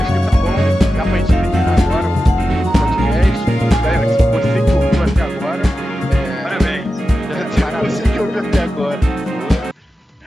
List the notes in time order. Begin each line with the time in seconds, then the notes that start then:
Already playing: D#3 G#3 A#3 C#4 F#4 C#5 C#6
0.08 F#2 F5, muted clean electric guitar stroke, open hi-hat, low conga, shaker
0.22 muted clean electric guitar stroke, snare, shaker
0.32 F#1 D#5, muted clean electric guitar stroke, kick, closed hi-hat, shaker
0.46 F#3 A#3 D#4 G#4, shaker
0.57 F#2 F#3 A#3 D#4 G#4 C#5, open hi-hat, muted conga, low conga
0.70 muted clean electric guitar stroke, shaker
0.80 G#1 D#5, muted clean electric guitar stroke, kick, snare, clap, closed hi-hat, high conga, shaker
0.94 F#3 A#3 D#4 G#4, shaker
1.04 F#1 F#3 A#3 D#4 G#4, open hi-hat, high conga
1.19 muted clean electric guitar stroke, high conga, shaker
1.29 F1 F#3 A3 C4 D#4 F4 A4 F5, kick, closed hi-hat, muted conga, shaker
1.42 muted clean electric guitar stroke, shaker
1.52 F2 F#3 C4 D#4 A4 F#5, open hi-hat, muted conga, shaker
1.66 F2 F#3 C4 D#4 A4, shaker
1.77 F1 A5, kick, snare, clap, closed hi-hat, high conga, shaker
1.90 F#3 C4 D#4 A4, shaker
2.01 F2, muted clean electric guitar stroke, open hi-hat, shaker
2.15 muted clean electric guitar stroke, low conga, shaker
2.25 F1 F#5, muted clean electric guitar stroke, kick, closed hi-hat, low conga, shaker
2.38 F#3 C4 D#4 A4, shaker
2.49 F2 F#3 C4 D#4 F#4 A4 F#5, open hi-hat, muted conga
2.62 A#5, muted clean electric guitar stroke, shaker
2.73 A1, muted clean electric guitar stroke, kick, snare, clap, closed hi-hat, high conga, shaker
2.86 F#3 C4 D#4 A4, shaker
2.97 A#1 C#3 F3 G#3 A#3 C#4 F4 A#4 F5, open hi-hat, high conga
3.02 G#5
3.11 muted clean electric guitar stroke, high conga, shaker
3.22 G#3 C#4 F4 A#4, kick, closed hi-hat, muted conga, shaker
3.36 muted clean electric guitar stroke, shaker
3.47 A#2 G#3 C#4 F4 A#4, open hi-hat, muted conga, shaker
3.60 A#2 G#3 C#4 F4 A#4, shaker
3.71 A#1 G#5, muted clean electric guitar stroke, kick, snare, clap, closed hi-hat, high conga, shaker
3.83 G#3 C#4 F4 A#4, shaker
3.93 A#2 C#5, muted clean electric guitar stroke, open hi-hat, low conga, shaker
4.08 muted clean electric guitar stroke, snare, shaker
4.19 A#2, muted clean electric guitar stroke, kick, closed hi-hat, shaker
4.32 G#3 C#4 F4 A#4, shaker
4.43 A#2 G#3 C#4 F4 G#4 A#4 G#5, open hi-hat, muted conga, low conga
4.57 muted clean electric guitar stroke, shaker
4.67 C#2, muted clean electric guitar stroke, kick, snare, high conga, shaker
4.81 G#3 C#4 F4 A#4, shaker
4.91 C#2 G#3 C#4 F4 A#4, snare, high conga
5.05 muted clean electric guitar stroke, snare, high conga, shaker
5.16 C#3 F#3 G#3 C#4 D#4 F4 G#4 A#4 F5, kick, closed hi-hat, muted conga, shaker
5.30 shaker
5.40 F#3 C#4 F4 A#4, muted conga, shaker
5.53 F#3 C#4 F4 G#4, shaker
5.64 muted clean electric guitar stroke, kick, snare, clap, closed hi-hat, high conga, shaker
5.77 F#3 C#4 F4 G#4, shaker
5.88 F#3 C#4 F4 A#4
6.01 muted clean electric guitar stroke, low conga, shaker
6.11 F#3 C#4 F4 G#4, kick, closed hi-hat, low conga, shaker
6.25 muted clean electric guitar stroke, shaker
6.37 muted clean electric guitar stroke, muted conga
6.50 F#3 C#4 F4 G#4, shaker
6.60 F#3 C#4 F4 G#4, kick, snare, clap, closed hi-hat, high conga, shaker
6.74 muted clean electric guitar stroke, shaker
6.84 F#3 A#3 D#4 G#4 D#5, muted clean electric guitar stroke, high conga
6.98 F#3 A#3 D#4 G#4, shaker
7.08 F#3 A#3 D#4 G#4, kick, closed hi-hat, muted conga, shaker
7.23 shaker
7.33 F#3 A#3 D#4 A#4, muted conga, shaker
7.47 F#3 A#3 D#4 G#4, shaker
7.57 muted clean electric guitar stroke, kick, snare, clap, closed hi-hat, high conga, shaker
7.70 F#3 A#3 D#4 G#4, shaker
7.81 F#3 A#3 D#4 A#4, low conga
7.94 muted clean electric guitar stroke, shaker
8.05 F#3 A#3 D#4 G#4, kick, closed hi-hat, shaker
8.18 muted clean electric guitar stroke, shaker
8.31 muted clean electric guitar stroke
8.43 F#3 A#3 D#4 G#4, shaker
8.53 F#3 A#3 D#4 G#4, kick, snare, clap, closed hi-hat, high conga, shaker
8.67 muted clean electric guitar stroke, shaker
8.77 muted clean electric guitar stroke, high conga
8.91 F#3 A#3 D#4 G#4, shaker
9.01 C3 F3 F#3 A3 C4 D#4 A4 C5 F#5, kick, closed hi-hat, muted conga, shaker
9.17 shaker
9.26 F#3 C4 D#4 C5, muted conga, shaker
9.39 F#3 C4 D#4 A4, shaker
9.49 muted clean electric guitar stroke, kick, snare, clap, closed hi-hat, high conga, shaker
9.63 F#3 C4 D#4 A4, shaker